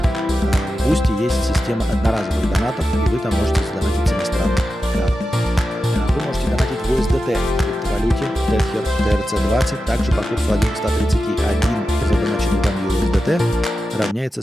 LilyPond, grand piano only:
\new Staff \with { instrumentName = "Grand piano" } { \time 4/4 \key d \minor \tempo 4 = 119 <e g c' g'>2~ <e g c' g'>8 <e g c' e'>4. | <a d' e' f'>2~ <a d' e' f'>8 <e a d' e'>4. | <f bes d' bes'>2~ <f bes d' bes'>8 <f bes d' bes'>4. | <f a c' g'>2~ <f a c' g'>8 <f a c' f'>4. |
<e g c' g'>2~ <e g c' g'>8 <e g c' e'>4. | <a d' e' f'>2~ <a d' e' f'>8 <e a d' e'>4. | <f bes d' bes'>2~ <f bes d' bes'>8 <f bes d' bes'>4. | }